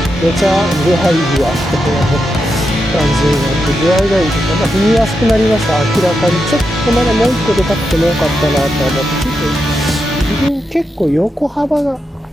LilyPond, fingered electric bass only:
\new Staff \with { instrumentName = "Fingered electric bass" } { \clef bass \time 4/4 \key d \lydian \tempo 4 = 92 f,2 f,,4. a,,8 | a,,2 a,,4. a,,8 | a,2 a,,4. cis,8 | d,2 d,4. e,8 | }